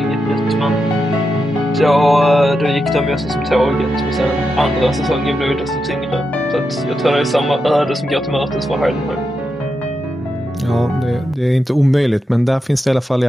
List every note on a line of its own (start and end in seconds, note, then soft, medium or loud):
0.00 2.73 A2 medium
0.00 0.89 C#3 medium
0.00 0.24 E3 medium
0.00 0.67 G#3 loud
0.00 1.76 A3 medium
0.00 1.11 C#4 medium
0.00 2.60 C#4 medium
0.00 2.60 G#4 medium
0.00 0.32 G#4 medium
0.00 0.10 F#5 medium
0.25 1.54 E3 medium
0.25 0.54 G#4 medium
0.47 0.75 A4 medium
0.47 0.75 G#5 medium
0.68 2.41 G#3 loud
0.68 0.97 C#4 loud
0.90 1.33 C#3 medium
0.90 1.19 F#5 medium
1.12 5.02 C#4 loud
1.12 1.40 F#4 medium
1.12 1.41 E5 loud
1.34 2.63 C#3 medium
1.55 1.97 E3 medium
1.55 1.75 G#4 medium
1.55 1.84 F#5 medium
1.77 3.50 A3 loud
1.77 2.05 G#4 loud
1.99 2.87 E3 medium
1.99 2.28 G#4 medium
2.21 2.49 A4 medium
2.21 2.49 G#5 medium
2.42 2.87 G#3 loud
2.42 2.71 C#4 loud
2.64 2.88 C#3 medium
2.64 2.93 F#5 medium
2.86 6.21 D2 medium
2.86 6.08 C#4 medium
2.86 3.14 E4 medium
2.86 6.08 F#4 medium
2.86 3.14 E5 loud
3.07 4.37 C#3 medium
3.29 3.71 D3 medium
3.29 3.50 F#4 medium
3.29 3.58 F#5 medium
3.51 5.24 A3 loud
3.51 3.80 F#4 medium
3.72 5.02 D3 medium
3.72 4.01 A4 medium
3.94 4.23 A4 medium
3.94 4.23 A5 medium
4.16 5.89 F#3 medium
4.16 4.45 C#4 medium
4.38 4.81 C#3 medium
4.38 4.66 F#5 medium
4.60 4.88 E4 medium
4.60 4.88 E5 medium
4.82 6.11 C#3 medium
5.03 5.46 D3 medium
5.03 5.24 F#4 medium
5.03 5.31 F#5 medium
5.25 6.98 A3 medium
5.25 5.53 F#4 medium
5.47 6.35 D3 medium
5.47 5.75 A4 medium
5.69 5.97 A4 medium
5.69 5.97 A5 medium
5.90 7.63 F#3 medium
5.90 6.19 C#4 medium
6.12 6.35 C#3 medium
6.12 6.40 F#5 medium
6.33 7.95 B2 medium
6.33 6.62 E4 medium
6.33 7.82 A4 medium
6.33 6.62 D5 medium
6.33 7.82 D5 medium
6.56 7.85 C#3 medium
6.77 7.20 D3 medium
6.77 6.97 F#4 medium
6.77 7.05 E5 medium
6.99 8.72 A3 medium
6.99 7.27 F#4 medium
7.21 8.10 D3 medium
7.21 7.49 A4 medium
7.42 7.71 A4 medium
7.42 7.70 F#5 medium
7.64 8.09 F#3 medium
7.64 7.93 C#4 medium
7.86 8.09 C#3 medium
7.86 8.14 E5 medium
8.08 9.69 C#2 medium
8.08 9.56 B3 medium
8.08 8.36 F4 medium
8.08 9.56 F4 medium
8.08 8.36 C#5 medium
8.30 9.59 C#3 medium
8.51 8.94 D#3 medium
8.51 8.71 G#4 medium
8.51 8.79 D#5 medium
8.73 11.34 A3 medium
8.73 9.01 G#4 medium
8.95 9.83 D#3 medium
8.95 9.23 G#4 medium
9.16 9.45 A4 medium
9.16 9.45 F5 medium
9.38 11.34 G#3 medium
9.38 9.66 C#4 medium
9.60 9.83 C#3 medium
9.60 9.80 D#5 medium
9.81 11.34 F#2 medium
9.81 10.10 D#5 medium
10.03 11.33 C#3 medium
10.03 10.32 E4 medium
10.25 10.53 E5 medium
10.47 10.67 F#4 medium
10.68 11.34 D#3 medium
10.68 10.97 F#4 medium
10.68 10.97 G#4 medium
10.90 11.18 F#5 medium
11.12 11.34 F#3 medium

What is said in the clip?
inget nytt men Ja, då gick de ju som tåget, men sen andra säsongen blev desto tyngre. Så att jag tror det är samma öde som går till mötes för Heidenheim. Mm, ja, det, det, är inte omöjligt, men där finns det i alla fall i